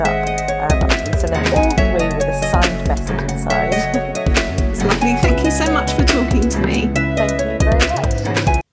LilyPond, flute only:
\new Staff \with { instrumentName = "Flute" } { \time 4/4 \key cis \minor \tempo 4 = 139 fis''4. e''8 r4 dis''8 fis''8 | r8 a''8 gis''4 r2 | fis''4. e''8 r4. fis''8 | r8 gis''8 fis''4 r2 |
e''4. dis''8 r4 cis''8 e''8 | }